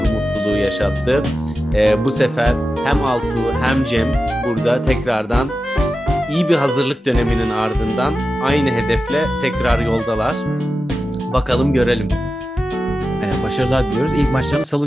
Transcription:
Already playing: F#3 G#3 B3 C#4 E4 F#4 B4
0.04 F#1 F#4 D#5, kick, closed hi-hat
0.35 closed hi-hat
0.49 B1 G#3 C#4 F#4 A#4
0.65 closed hi-hat
0.82 C#2
0.96 closed hi-hat
1.10 A#1 G#3 C#4 F#4 C#5
1.23 D#2 D#3 C#4 F4 G#4, snare, closed hi-hat
1.55 D#2, closed hi-hat
1.72 kick
1.84 A#1 A#3 D#4 G#4 C5, closed hi-hat
2.16 D#3, closed hi-hat
2.45 D#2 A#3 D#4 G#4 C#5, kick, closed hi-hat
2.76 A#4, closed hi-hat
2.93 G#2 G4, kick
3.06 G#4, muted fretless electric bass stroke, closed hi-hat
3.18 A#3 A#4
3.22 A#1 D#4 G#4 A#4
3.30 G#4
3.36 G4, closed hi-hat
3.52 D#2 C5
3.67 C#5, snare, closed hi-hat
3.86 D5
3.96 D#2 A#3 D#4 G#4 C#5 D#5, closed hi-hat
4.13 F5, kick
4.26 A#1 G5, closed hi-hat
4.43 C#5
4.56 D#3 A#3 D#4 G#4 D#5, closed hi-hat
4.86 G1 G3 B3 D4 F4 G4, kick, snare
5.32 G1 D4 F4 G4, kick, snare
5.48 B4
5.64 C5
5.76 G1 D4 F4 G4 D5, kick, snare
5.94 E5
6.06 G1 D4 F4 G4 F5, kick, snare
6.23 E5
6.34 D5
6.52 C5
6.68 B4
7.14 G1 D4 F4 G4, kick, snare
7.26 C2 F#4, kick, crash
7.60 muted fretless electric bass stroke, closed hi-hat
7.73 C2 G4, kick
7.86 F#3 B3 E4 A4, closed hi-hat
8.05 C2
8.16 F#3 B3 E4 A4, closed hi-hat
8.49 E2 B2 F#3 E4 C5, snare, closed hi-hat
8.79 B1, closed hi-hat
8.95 kick
9.07 B2 F#3 E4 B4, muted fretless electric bass stroke, closed hi-hat
9.24 C2
9.39 muted fretless electric bass stroke, snare, closed hi-hat
9.52 C2 C5
9.69 D2 E5, kick, closed hi-hat
9.99 C#5, muted fretless electric bass stroke, closed hi-hat
10.15 A1
10.29 F#3 B3 E4 A4, closed hi-hat
10.46 D3
10.58 F#3 B3 E4 A4, closed hi-hat
10.89 A1 F#3 B3 E4 A4, snare, closed hi-hat
11.20 A5, closed hi-hat
11.32 F#5
11.36 kick
11.50 D2 F#3 B3 E4 A4 E5, closed hi-hat
11.79 G#1 D5, snare, closed hi-hat
12.10 G1 E4, kick, closed hi-hat
12.40 muted fretless electric bass stroke, closed hi-hat
12.57 G1 F#4, kick
12.71 F#3 B3 E4 A4, muted fretless electric bass stroke, closed hi-hat
12.88 G1
12.99 F#3 B3 E4 G4 A4, closed hi-hat
13.29 B1 G3 B3 E4 A4, snare, closed hi-hat
13.61 F#1, closed hi-hat
13.78 kick
13.89 F#3 B3 E4 F#4, muted fretless electric bass stroke, closed hi-hat
13.95 A4
14.07 G1
14.21 F3 A#3 D#4 G4, muted fretless electric bass stroke, kick, snare, closed hi-hat
14.37 D#2 A#4
14.52 D#3 D5, closed hi-hat

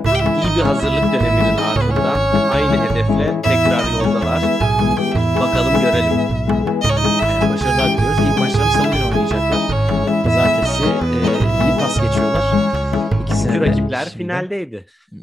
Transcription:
0.04 C#2 E4 E5, darbuka dum
0.12 G4 G5
0.16 E5, darbuka tek
0.22 E3 G#3 C#4 E4
0.26 E4 G#4, darbuka tek
0.36 darbuka tek
0.42 G#1 D#4 D#5, darbuka tek
0.54 darbuka tek
0.61 E3 G#3 C#4 E4 G#4 C#5
0.65 darbuka tek
0.74 darbuka tek
0.80 C#2 E4 E5, darbuka tek
0.93 darbuka tek
1.01 E3 G#3 C#4 E4 G#4, darbuka tek
1.19 G#1 E4 E5, darbuka dum
1.39 E3 G#3 C#4 E4 G#4, darbuka tek
1.57 E3 G#3 C#4 D#4 E4 G#4 D#5, darbuka tek
1.75 C#2 C#4 C#5, darbuka dum
1.81 B3 B4
1.86 C#4, darbuka tek
1.91 E3 C#5
1.96 G#3 C#4 E4 G#4, darbuka tek
2.15 G#1, darbuka tek
2.32 E3 G#3 C#4 E4 G#4, darbuka tek
2.44 darbuka tek
2.52 C#2, darbuka tek
2.63 darbuka tek
2.69 E3 G#3 C#4 E4 G#4, darbuka tek
2.90 G#1, darbuka dum
3.08 E3 G#3 C#4 E4 G#4
3.26 E3 G#3 C#4 E4 G#4, darbuka tek
3.43 E2 E4 E5, darbuka dum
3.64 E3 G#3 B3 E4 G#4, darbuka tek
3.74 darbuka tek
3.79 D#5
3.83 B1 D#4, darbuka tek
3.94 darbuka tek
4.00 E3 G#3 B3 C#5
4.04 C#4 E4 G#4, darbuka tek
4.13 darbuka tek
4.21 E2 E4 E5, darbuka tek
4.41 E3 G#3 B3 E4 G#4, darbuka tek
4.60 B1 G#4 G#5, darbuka dum
4.79 E3 G#3 B3 E4 G#4, darbuka tek
4.91 G#5
4.96 E3 G#3 B3 E4 G4 G#4 G5, darbuka tek
5.13 E2 E4 E5, darbuka dum
5.26 darbuka tek
5.34 E3 G#3 B3 E4 G#4, darbuka tek
5.46 darbuka tek
5.53 B1, darbuka tek
5.65 darbuka tek
5.72 E3 G#3 B3 E4 G#4, darbuka tek
5.84 darbuka tek
5.92 E2, darbuka dum
6.09 E3 G#3 B3 E4 G#4
6.13 darbuka dum
6.29 B1, darbuka dum
6.47 E3 G#3 B3 E4 G#4, darbuka tek
6.65 E3 G#3 B3 E4 G#4, darbuka tek
6.82 C#2 D#4 D#5, darbuka dum
6.89 C#4 C#5
6.95 D#4 D#5, darbuka tek
7.02 E3 G#3 C#4 E4 G#4, darbuka tek
7.14 darbuka tek
7.19 G#1 E4 E5, darbuka tek
7.40 E3 G#3 C#4 E4 G#4 G#5, darbuka tek
7.52 darbuka tek
7.59 C#2 G#4 G#5, darbuka tek
7.79 E3 G#3 C#4 G4 G#4 G5, darbuka tek
7.83 E4
7.97 G#1 G#5, darbuka dum
8.01 G#4
8.18 E3 G#3 C#4 E4 G#4, darbuka tek
8.35 E3 G#3 C#4 E4 G4 G#4 G5, darbuka tek
8.54 C#2 G#4 G#5, darbuka dum
8.64 darbuka tek
8.73 E3 G#3 C#4 E4 G#4, darbuka tek
8.84 E4 E5, darbuka tek
8.92 G#1 G4 G5, darbuka tek
9.02 darbuka tek
9.12 E3 G#3 C#4 E4 G#4 G#5, darbuka tek
9.22 darbuka tek
9.31 C#2 E4 E5, darbuka tek
9.51 E3 G#3 C#4 D#4 E4 G#4 D#5, darbuka tek
9.69 G#1 C#4 C#5, darbuka dum
9.89 E3 G#3 C#4 E4 G#4, darbuka tek
10.06 E3 G#3 C#4 E4 G#4 E5, darbuka tek
10.24 E2 E4 E5, darbuka dum
10.34 darbuka tek
10.42 E3 G#3 B3 E4 G#4, darbuka tek
10.54 darbuka tek
10.62 B1 D#4 D#5, darbuka tek
10.66 C#4 C#5
10.73 D#4 D#5, darbuka tek
10.82 E3 G#3 B3 C#4 C#5, darbuka tek
10.86 G#4
10.92 darbuka tek
10.99 E2 B4, darbuka tek
11.03 B3
11.12 darbuka tek
11.22 E3 G#3 B3 C#4 D#4 E4 G#4 D#5
11.27 C#5
11.33 D#4 D#5
11.40 B1 E4 E5, darbuka dum
11.58 E3 G#3 B3 E4 G#4, darbuka tek
11.74 E3 G#3 B3 D#4 E4 G#4, darbuka tek
11.79 D#5
11.94 C#2 C#4, darbuka dum
11.99 C#5
12.13 E3 G#3 C#4 E4 G#4
12.17 darbuka tek
12.27 darbuka tek
12.34 G#1, darbuka tek
12.46 darbuka tek
12.51 E3 G#3 C#4 E4 G#4
12.73 C#2, darbuka tek
12.84 darbuka tek
12.92 E3 G#3 C#4 E4 G#4, darbuka tek
13.11 G#1, darbuka dum
13.21 darbuka tek
13.29 E3 G#3 C#4 E4 G#4, darbuka tek
13.40 darbuka tek
13.46 E3 G#3 C#4 E4 G#4, darbuka tek
13.58 darbuka tek
13.65 C#2 G#3 C#4 E4 G#4, darbuka dum

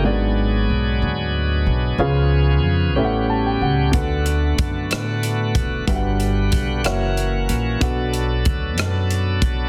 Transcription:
Already playing: A#4 G5
0.03 G#1 G#2 F#3 A#3 B3 D4 F#4 G#4 D5
0.10 B3
0.70 B1
1.02 D2
1.66 B1
1.98 C#2 C#3 F3 C#4 F4 G#4 B4 F5
2.63 F2
2.95 A1 A2 G3 C#4 G4 A4 B4 E5
3.04 F#5
3.30 A5
3.46 G5
3.61 C#2 F#5
3.92 D2 D3 A3 B3 D4 F#4 A4 B4 F#5, kick, closed hi-hat
4.26 closed hi-hat
4.58 F#2, kick, closed hi-hat
4.91 A2, cross-stick, closed hi-hat
5.23 closed hi-hat
5.55 E1, kick, closed hi-hat
5.87 G1 G2 D3 G3 D4 F#4 G4 B4 E5 F#5, kick, closed hi-hat
5.95 F#5
6.20 closed hi-hat
6.52 B1, kick, closed hi-hat
6.84 F#1 E3 A#3 C#4 E4 F#4 A#4 C#5 F#5, cross-stick, closed hi-hat
7.17 closed hi-hat
7.49 A#1, closed hi-hat
7.80 B1 B2 F#3 B3 D4 F#4 A4 B4 F#5, kick, closed hi-hat
8.13 closed hi-hat
8.45 D2, kick, closed hi-hat
8.78 F#2, cross-stick, closed hi-hat
9.11 closed hi-hat
9.42 B1, kick, closed hi-hat

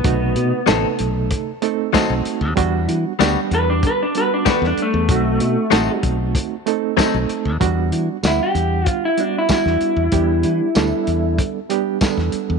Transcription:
Already playing: B3
0.04 B1 C3 A3 D#4 F#4, kick, closed hi-hat
0.36 B2, closed hi-hat
0.66 A1 C3 F#3 A3 C4 D#4 A4, snare, closed hi-hat, tambourine
0.99 B1, closed hi-hat
1.31 kick, closed hi-hat
1.62 A3 C4 D#4 A4, closed hi-hat
1.93 F#3 A3 C4 D#4 F#4 A4, kick, snare, closed hi-hat, tambourine
2.10 B1
2.25 muted fingered electric bass stroke, closed hi-hat
2.41 D#2
2.56 E2 G3 B3 D4 F#4, kick, closed hi-hat
2.88 E3, closed hi-hat
3.19 D2 G3 B3 D4 F#4 G4, snare, closed hi-hat, tambourine
3.51 E2 B4, closed hi-hat
3.70 D4
3.83 B4, kick, closed hi-hat
4.03 D4
4.15 G3 B3 D4 F#4 B4, closed hi-hat
4.34 D4
4.45 G3 B3 D4 F#4 A4, kick, snare, closed hi-hat, tambourine
4.50 B4
4.62 E2, snare
4.67 D4
4.77 muted fingered electric bass stroke, closed hi-hat
4.82 A3
4.94 E2
5.09 B1 A3 C4 D#4 F#4, kick, closed hi-hat
5.40 B2, closed hi-hat
5.71 A1 F#3 A3 C4 D#4 F#4 A4, snare, closed hi-hat, tambourine
6.03 B1, kick, closed hi-hat
6.35 kick, closed hi-hat
6.66 A3 C4 D#4 A4, closed hi-hat
6.97 F#3 A3 C4 D#4 A4, kick, snare, closed hi-hat, tambourine
7.14 B1
7.29 muted fingered electric bass stroke, closed hi-hat
7.45 D#2
7.60 E2 G3 B3 D4 F#4, kick, closed hi-hat
7.92 E3, closed hi-hat
8.23 D2 G3 B3 D4 F#5, snare, closed hi-hat, tambourine
8.27 E4
8.43 G4
8.55 E2, closed hi-hat
8.86 F4, kick, closed hi-hat
9.05 E4
9.18 G3 B3 D4 F#4, closed hi-hat
9.38 E4
9.49 G3 B3 D4 F#4, kick, snare, closed hi-hat, tambourine
9.54 E4
9.66 E2, snare
9.81 muted fingered electric bass stroke, closed hi-hat
9.97 E2
10.12 E2 G3 B3 D4 G4, kick, closed hi-hat
10.43 E3, closed hi-hat
10.75 D2 G3 B3 D4 A4, snare, closed hi-hat, tambourine
11.07 E2, closed hi-hat
11.38 kick, closed hi-hat
11.70 G3 B3 D4 G4, closed hi-hat
12.01 G3 B3 D4 A4, kick, snare, closed hi-hat, tambourine
12.17 E2, snare
12.32 muted fingered electric bass stroke, closed hi-hat
12.50 E2

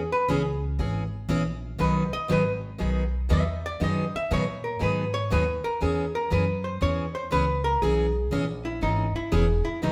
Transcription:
Already playing: E2 G#4
0.12 B4
0.28 C#2 E3 B3 C#4 G#4
0.79 G#1 E3 B3 C#4 G#4
1.29 A#1 E3 B3 C#4 G#4
1.78 B1 B2 D#3 F#3 B3 D#4 G#4 B4
2.13 D#5, muted upright bass stroke
2.28 G#1 B2 D#3 F#3 B3 D#4 G#4 B4
2.78 B1 B2 D#3 F#3 B3 D#4 G#4
3.29 E2 B2 D#3 F#3 B3 D#4 G#4 E5
3.66 D5
3.80 F#2 B2 D#3 F#3 B3 D#4 G#4 D#5
4.15 E5, muted upright bass stroke
4.31 A#2 B2 D#3 F#3 B3 D#4 G#4 C#5
4.64 A#4
4.79 G#2 B2 D#3 F#3 B3 D#4 G#4 B4
5.14 C#5
5.30 D#2 B2 D#3 F#3 B3 D#4 G#4 B4
5.64 A#4, muted upright bass stroke
5.81 E2 E3 B3 C#4 G#4
6.15 A#4
6.30 F#2 E3 B3 C#4 G#4 B4
6.64 C5
6.81 E2 E3 B3 C#4 G#4 C#5
7.15 C5
7.31 C#2 E3 B3 C#4 G#4 B4
7.64 A#4
7.82 B1 E3 B3 C#4 G#4
8.31 A#1 E3 B3 C#4 G#4
8.65 E4
8.81 G#1 E3 B3 C#4 D#4 G#4
9.16 E4, muted upright bass stroke
9.32 E1 E3 B3 C#4 G#4
9.65 E4, muted upright bass stroke
9.82 B1 B2 D#3 F#3 B3 D#4 G#4

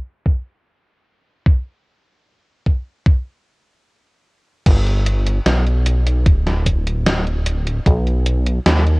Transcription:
0.26 kick
1.46 kick
2.66 kick
3.06 kick
4.66 G1, kick, closed hi-hat, crash
4.87 closed hi-hat
5.06 closed hi-hat
5.27 closed hi-hat
5.46 B1, snare, closed hi-hat
5.67 closed hi-hat
5.86 closed hi-hat
6.07 closed hi-hat
6.26 D1, kick, closed hi-hat
6.47 snare, closed hi-hat
6.66 kick, closed hi-hat
6.87 closed hi-hat
7.06 snare, closed hi-hat
7.27 closed hi-hat
7.46 closed hi-hat
7.67 closed hi-hat
7.86 B1, kick, closed hi-hat
8.07 closed hi-hat
8.26 closed hi-hat
8.46 closed hi-hat
8.66 D#2, snare, closed hi-hat
8.87 closed hi-hat

